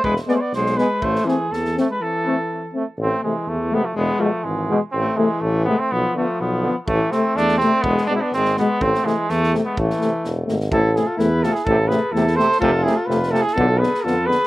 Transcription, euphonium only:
\new Staff \with { instrumentName = "Euphonium" } { \time 2/4 \key a \minor \tempo 4 = 124 r8 b8 r8 b8 | r8 c'8 r8 c'8 | r8 c'8 r8 c'8 | r8 a8 r8 a8 |
r8 gis8 r8 gis8 | r8 a8 r8 a8 | r8 b8 r8 b8 | r8 a8 r8 a8 |
r8 gis8 r8 gis8 | r8 a8 r8 a8 | r8 a8 r8 a8 | a8 a8 a8 a8 |
a8 a8 a8 a8 | a8 a8 a8 a8 | b8 b8 b8 b8 | }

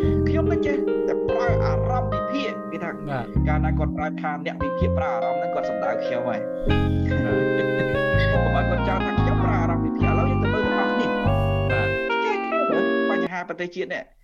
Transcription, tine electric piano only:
<<
  \new Staff \with { instrumentName = "Tine electric piano" } { \time 4/4 \key f \minor \tempo 4 = 72 g'8 aes'8 bes'8 c''4 ees''8 r4 | r4. c''8. f''8 ees''16 des''16 c''8 r16 | <aes c' ees' g''>8. <c aes ees' g'>4~ <c aes ees' g'>16 <aes c' des' f'>8. r16 <bes c' ees' ges'>16 <bes c' ees' ges'>8. | <aes b d' f'>8. <aes b d' ees' f'>8. <bes des' e' g'>4. r16 <bes des' e' g'>8. | }
  \new Staff \with { instrumentName = "Tine electric piano" } { \time 4/4 \key f \minor <g aes ees'>8 r2. r8 | <f c' ees'>1 | r1 | r1 | }
>>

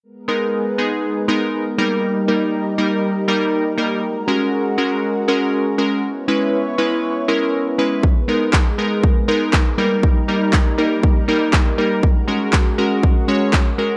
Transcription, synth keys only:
\new Staff \with { instrumentName = "Synth keys" } { \time 4/4 \key gis \minor \tempo 4 = 120 r8 <gis b dis' ais'>8 r8 <gis b dis' gis'>8 r8 <gis b dis' ais'>8 r8 <g ais dis' ais'>8~ | <g ais dis' ais'>8 <g ais dis' ais'>8 r8 <g ais dis' ais'>8 r8 <g ais dis' ais'>8 r8 <g ais dis' ais'>8 | r8 <gis cis' fis' ais'>8 r8 <gis cis' fis' ais'>8 r8 <gis cis' fis' ais'>8 r8 <gis cis' fis' ais'>8 | r8 <gis cis' e' b'>8 r8 <gis cis' e' b'>8 r8 <gis cis' e' ais'>8 r8 <gis cis' e' b'>8 |
r8 <gis b dis' ais'>8 r8 <gis b dis' ais'>8 r8 <gis b dis' ais'>8 r8 <g ais dis' ais'>8~ | <g ais dis' ais'>8 <g ais dis' ais'>8 r8 <g ais dis' ais'>8 r8 <g ais dis' ais'>8 r8 <g ais dis' ais'>8 | r8 <gis cis' fis' ais'>8 r8 <gis cis' fis' ais'>8 r8 <gis cis' fis' cis''>8 r8 <gis cis' fis' ais'>8 | }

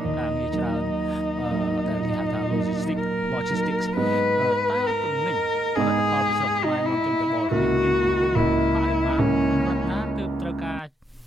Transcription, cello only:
\new Staff \with { instrumentName = "Cello" } { \time 4/4 \key ees \minor \tempo 4 = 67 ees'2. bes'4 | \key gis \minor b'4 ais'4 gis'4 dis'16 e'8. | fis'4 e'4 cis'4 r4 | }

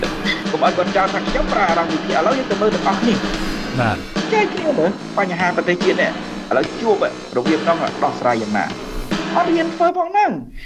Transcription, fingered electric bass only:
\new Staff \with { instrumentName = "Fingered electric bass" } { \clef bass \time 4/4 \key e \mixolydian \tempo 4 = 73 e,,8 e,,8 e,,8 e,,8 e,,8 e,,8 e,,8 b,,8 | a,,4 a,,8 a,,8 a,,8 a,,8 bes,,4 | b,,4 b,,8 b,,8 b,,8 b,,8 e,4 | }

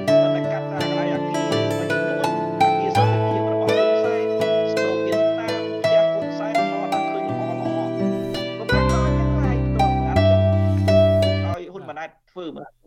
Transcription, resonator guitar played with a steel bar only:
\new Staff \with { instrumentName = "Resonator guitar played with a steel bar" } { \time 4/4 \key c \major \tempo 4 = 83 e''4 d''4 d''8 b'8 a''8 g''8 | a''4 e''4 e''8 c''8 e''8 d''8 | e''4 f''8 g''2 d''8 | c''4. g''8 e''4 e''8 d''8 | }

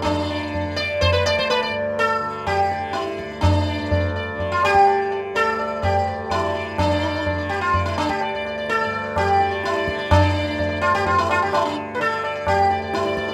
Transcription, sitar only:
\new Staff \with { instrumentName = "Sitar" } { \time 7/4 \tempo 4 = 126 << { r8 d''8 r1 r8 d''8 r8 d''8 | r8 d''8 d''8 d''8 d''8 r8 d''8 d''8 d''8 d''8 d''8 d''8 d''8 d''8 | r16 d''16 d''16 d''8 d''8 r16 d''8 r8 d''16 d''16 d''16 d''8 d''16 d''16 d''8 d''16 d''16 d''8 d''16 d''16 d''16~ | d''16 d''16 d''16 d''16 d''16 d''8 r2 r8 d''16 d''16 d''8 r16 d''16 d''8 d''16 d''16 d''16 | } \\ { d'4. d''8 c''16 b'16 d''16 c''16 b'16 d''16 r8 a'4 g'4 e'4 | d'4. r8. f'16 g'4~ g'16 r16 a'4 g'4 e'4 | d'4. g'16 f'8 e'16 d'16 g'16 r4 a'4 g'4 e'4 | d'4. f'16 g'16 f'16 e'16 f'16 g'16 e'16 d'16 r16. b'32 a'4 g'4 e'4 | } >> }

